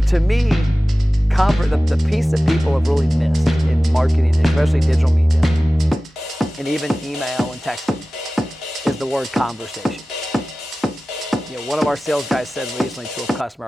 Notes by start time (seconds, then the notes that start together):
Already playing: G#1
0.02 shaker
0.15 shaker
0.39 shaker
0.51 snare, shaker
0.64 shaker
0.89 shaker
1.00 shaker
1.13 shaker
1.38 shaker
1.49 snare, shaker
1.62 shaker
1.74 D#2
1.87 shaker
1.99 shaker
2.12 shaker
2.36 shaker
2.48 snare, shaker
2.60 shaker
2.85 shaker
2.97 shaker
3.11 shaker
3.35 shaker
3.46 snare, shaker
3.59 shaker
3.84 shaker
3.96 shaker
4.09 shaker
4.33 shaker
4.45 snare, shaker
4.57 shaker
4.82 shaker
4.93 shaker
5.07 shaker
5.30 shaker
5.43 snare, shaker
5.55 shaker
5.80 shaker
5.92 kick, shaker
6.05 shaker
6.16 open hi-hat
6.29 shaker
6.41 kick, shaker
6.54 shaker
6.65 open hi-hat
6.78 shaker
6.90 kick, shaker
7.03 shaker
7.14 open hi-hat
7.27 shaker
7.39 kick, shaker
7.53 shaker
7.63 open hi-hat
7.78 shaker
7.88 kick, shaker
8.02 shaker
8.13 open hi-hat
8.25 shaker
8.38 kick, shaker
8.50 shaker
8.61 open hi-hat
8.75 shaker
8.87 kick, shaker
9.00 shaker
9.10 open hi-hat
9.25 shaker
9.36 kick, shaker
9.49 shaker
9.60 open hi-hat
9.74 shaker
9.85 kick, shaker
9.98 shaker
10.10 open hi-hat
10.23 shaker
10.34 kick, shaker
10.48 shaker
10.59 open hi-hat
10.72 shaker
10.84 kick, shaker
10.97 shaker
11.09 open hi-hat
11.21 shaker
11.32 kick, shaker
11.46 shaker
11.57 open hi-hat
11.70 shaker
11.81 kick, shaker
11.95 shaker
12.06 open hi-hat
12.19 shaker
12.31 kick, shaker
12.45 shaker
12.56 open hi-hat
12.69 shaker
12.80 kick, shaker
12.94 shaker
13.05 open hi-hat
13.18 shaker
13.29 kick, shaker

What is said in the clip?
to me, the, the piece that people have really missed in marketing, especially digital media, and even email and texting, is the word conversation. You know, one of our sales guys said recently to a customer,